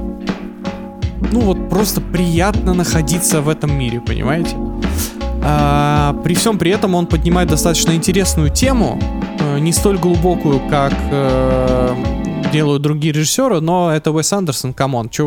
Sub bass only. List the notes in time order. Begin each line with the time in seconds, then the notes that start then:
1.03 A#1
1.41 F1
1.78 F1
2.54 B1
4.44 F1
4.82 E2
5.21 B1
5.58 B1
7.11 B1
7.48 F1
8.06 F1
8.24 D2
8.63 A1
10.52 E1
10.89 D2
11.28 A1
11.65 A1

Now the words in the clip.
ну вот просто приятно находиться в этом мире, понимаете? А, при всем при этом он поднимает достаточно интересную тему, не столь глубокую, как э, делают другие режиссеры, но это Уэс Андерсон, come on, что